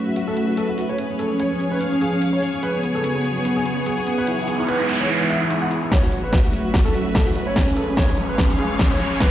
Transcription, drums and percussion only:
0.16 closed hi-hat medium
0.37 closed hi-hat soft
0.57 closed hi-hat medium
0.78 open hi-hat medium
0.99 closed hi-hat medium
1.19 closed hi-hat soft
1.40 closed hi-hat medium
1.60 open hi-hat medium
1.81 closed hi-hat medium
2.01 closed hi-hat soft
2.22 closed hi-hat medium
2.42 open hi-hat medium
2.63 closed hi-hat medium
2.84 closed hi-hat soft
3.04 closed hi-hat medium
3.25 open hi-hat medium
3.45 closed hi-hat medium
3.66 closed hi-hat medium
3.86 closed hi-hat medium
4.07 open hi-hat medium
4.27 closed hi-hat medium
4.48 closed hi-hat soft
4.68 closed hi-hat medium
4.89 open hi-hat medium
5.09 closed hi-hat medium
5.30 closed hi-hat soft
5.51 closed hi-hat medium
5.71 open hi-hat medium
5.92 kick medium
5.92 snare soft
5.92 closed hi-hat medium
6.12 closed hi-hat soft
6.33 kick medium
6.33 snare soft
6.33 closed hi-hat medium
6.53 closed hi-hat medium
6.74 kick medium
6.74 snare soft
6.74 closed hi-hat medium
6.94 closed hi-hat soft
7.15 kick medium
7.15 snare soft
7.15 closed hi-hat medium
7.36 closed hi-hat medium
7.56 kick medium
7.56 snare soft
7.56 closed hi-hat medium
7.77 closed hi-hat soft
7.97 kick medium
7.97 snare medium
7.97 closed hi-hat medium
8.18 closed hi-hat medium
8.38 kick medium
8.38 snare medium
8.38 closed hi-hat medium
8.59 closed hi-hat medium
8.79 kick loud
8.79 snare medium
8.79 closed hi-hat medium
9.00 closed hi-hat medium
9.20 kick medium
9.20 snare medium
9.20 closed hi-hat medium

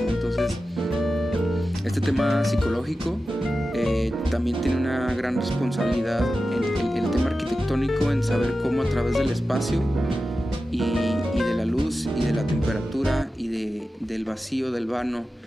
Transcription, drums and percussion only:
0.07 brush sweep soft
0.07 kick soft
0.07 snare soft
0.49 kick soft
0.49 snare medium
0.49 hi-hat pedal medium
0.78 snare soft
0.91 kick soft
0.91 snare soft
1.33 brush sweep medium
1.33 kick soft
1.33 snare soft
1.74 hi-hat pedal medium
1.74 high tom medium
1.88 high tom medium
2.02 snare medium
2.16 high tom medium
2.30 high tom medium
2.44 high tom loud
2.58 brush sweep soft
2.58 kick medium
2.58 snare soft
2.58 crash medium
3.00 kick soft
3.00 snare medium
3.00 hi-hat pedal medium
3.28 snare soft
3.41 kick soft
3.41 snare soft
3.83 brush sweep medium
3.83 kick soft
3.83 snare soft
4.25 kick soft
4.25 snare medium
4.25 hi-hat pedal medium
4.53 snare soft
4.66 kick soft
4.66 snare soft
5.08 brush sweep soft
5.08 kick soft
5.08 snare soft
5.50 kick soft
5.50 snare medium
5.50 hi-hat pedal medium
5.78 snare soft
5.91 kick soft
5.91 snare soft
6.19 kick medium
6.33 brush sweep medium
6.33 kick soft
6.33 snare soft
6.62 snare medium
6.75 kick soft
6.75 snare medium
6.75 hi-hat pedal medium
7.03 snare soft
7.17 kick soft
7.17 snare medium
7.17 hi-hat pedal medium
7.45 snare soft
7.58 brush sweep soft
7.58 kick soft
7.58 snare soft
8.00 kick soft
8.00 snare medium
8.00 hi-hat pedal medium
8.29 snare soft
8.42 kick soft
8.42 snare soft
8.84 brush sweep soft
8.84 kick soft
8.84 snare soft
9.12 snare soft
9.26 kick soft
9.26 snare medium
9.26 hi-hat pedal medium
9.54 snare soft
9.68 kick soft
9.68 snare medium
10.10 brush sweep soft
10.10 kick soft
10.10 snare medium
10.38 kick medium
10.52 kick soft
10.52 snare medium
10.52 hi-hat pedal medium
10.94 kick soft
10.94 snare medium
11.22 snare soft
11.36 brush sweep medium
11.36 kick soft
11.36 snare medium
11.78 kick soft
11.78 snare medium
11.78 hi-hat pedal medium
12.06 snare soft
12.20 snare medium
12.20 hi-hat pedal medium
12.34 mid tom medium
12.48 mid tom loud
12.62 brush sweep soft
12.62 kick medium
12.62 snare soft
12.62 crash medium
13.04 kick soft
13.04 snare medium
13.04 hi-hat pedal medium

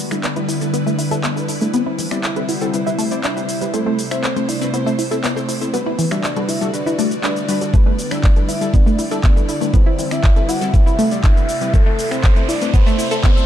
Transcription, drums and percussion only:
0.11 finger snap medium
0.11 closed hi-hat medium
0.11 shaker soft
0.24 clap loud
0.24 closed hi-hat medium
0.24 shaker soft
0.36 closed hi-hat soft
0.49 open hi-hat loud
0.49 shaker medium
0.61 closed hi-hat medium
0.61 shaker soft
0.74 closed hi-hat medium
0.74 shaker soft
0.87 shaker soft
0.99 open hi-hat loud
0.99 shaker medium
1.11 closed hi-hat medium
1.11 shaker soft
1.24 clap loud
1.24 closed hi-hat medium
1.24 shaker soft
1.37 shaker soft
1.49 open hi-hat loud
1.49 shaker medium
1.61 closed hi-hat medium
1.61 shaker soft
1.74 closed hi-hat medium
1.74 shaker soft
1.99 open hi-hat loud
1.99 shaker medium
2.11 finger snap medium
2.11 shaker soft
2.24 clap loud
2.24 closed hi-hat medium
2.24 shaker soft
2.36 closed hi-hat soft
2.49 open hi-hat loud
2.49 shaker medium
2.61 closed hi-hat soft
2.61 shaker soft
2.74 closed hi-hat medium
2.74 shaker soft
2.87 shaker soft
2.99 open hi-hat loud
2.99 shaker medium
3.11 closed hi-hat soft
3.11 shaker soft
3.24 clap loud
3.24 closed hi-hat medium
3.24 shaker soft
3.37 shaker soft
3.49 open hi-hat loud
3.49 shaker medium
3.61 closed hi-hat medium
3.61 shaker soft
3.74 closed hi-hat medium
3.74 shaker soft
3.99 open hi-hat loud
3.99 shaker medium
4.11 finger snap medium
4.11 shaker soft
4.24 clap loud
4.24 closed hi-hat medium
4.24 shaker soft
4.36 closed hi-hat soft
4.49 open hi-hat loud
4.49 shaker medium
4.61 closed hi-hat soft
4.61 shaker soft
4.74 closed hi-hat medium
4.74 shaker soft
4.87 shaker soft
4.99 open hi-hat loud
4.99 shaker medium
5.11 closed hi-hat soft
5.11 shaker soft
5.24 clap loud
5.24 closed hi-hat medium
5.24 shaker soft
5.37 shaker soft
5.49 open hi-hat loud
5.49 shaker medium
5.61 closed hi-hat soft
5.61 shaker soft
5.74 closed hi-hat medium
5.74 shaker soft
5.99 open hi-hat loud
5.99 shaker medium
6.11 finger snap medium
6.11 closed hi-hat soft
6.11 shaker soft
6.24 clap loud
6.24 closed hi-hat medium
6.24 shaker soft
6.36 closed hi-hat soft
6.49 open hi-hat loud
6.49 shaker medium
6.61 closed hi-hat soft
6.61 shaker soft
6.74 closed hi-hat medium
6.74 shaker soft
6.87 shaker soft
6.99 open hi-hat loud
6.99 shaker medium
7.11 closed hi-hat soft
7.11 shaker soft
7.24 clap loud
7.24 closed hi-hat medium
7.24 shaker soft
7.36 closed hi-hat soft
7.36 shaker soft
7.49 open hi-hat loud
7.49 shaker medium
7.61 closed hi-hat soft
7.61 shaker soft
7.74 kick loud
7.74 closed hi-hat medium
7.74 shaker soft
7.99 open hi-hat loud
7.99 shaker medium
8.11 finger snap medium
8.11 closed hi-hat soft
8.11 shaker soft
8.24 kick loud
8.24 clap loud
8.24 closed hi-hat medium
8.24 shaker soft
8.36 closed hi-hat soft
8.49 open hi-hat loud
8.49 shaker medium
8.61 closed hi-hat soft
8.61 shaker soft
8.74 kick loud
8.74 closed hi-hat medium
8.74 shaker soft
8.87 shaker soft
8.99 open hi-hat loud
8.99 shaker medium
9.11 closed hi-hat soft
9.11 shaker soft
9.24 kick loud
9.24 clap loud
9.24 closed hi-hat medium
9.24 shaker soft
9.37 shaker soft
9.49 open hi-hat loud
9.49 shaker medium
9.61 closed hi-hat soft
9.61 shaker soft
9.74 kick loud
9.74 closed hi-hat medium
9.74 shaker soft
9.99 open hi-hat loud
9.99 shaker medium
10.11 finger snap medium
10.11 closed hi-hat medium
10.11 shaker soft
10.24 kick loud
10.24 clap loud
10.24 closed hi-hat medium
10.24 shaker soft
10.36 closed hi-hat soft
10.49 open hi-hat loud
10.49 shaker medium
10.61 closed hi-hat medium
10.61 shaker soft
10.74 kick loud
10.74 closed hi-hat medium
10.74 shaker soft
10.87 shaker soft
10.99 open hi-hat loud
10.99 shaker medium
11.11 closed hi-hat medium
11.11 shaker soft
11.24 kick loud
11.24 clap loud
11.24 closed hi-hat medium
11.24 shaker soft
11.37 shaker soft
11.49 open hi-hat loud
11.49 shaker medium
11.61 closed hi-hat medium
11.61 shaker soft
11.74 kick loud
11.74 closed hi-hat medium
11.74 shaker soft
11.99 open hi-hat loud
11.99 shaker medium
12.11 finger snap medium
12.11 closed hi-hat medium
12.11 shaker soft
12.24 kick loud
12.24 clap loud
12.24 closed hi-hat medium
12.24 shaker soft
12.36 closed hi-hat soft
12.49 open hi-hat loud
12.49 shaker medium
12.61 closed hi-hat medium
12.61 shaker soft
12.74 kick loud
12.74 closed hi-hat medium
12.74 shaker soft
12.87 shaker soft
12.99 open hi-hat loud
12.99 shaker medium
13.11 closed hi-hat medium
13.11 shaker soft
13.24 kick loud
13.24 clap loud
13.24 closed hi-hat medium
13.24 shaker soft
13.37 shaker soft

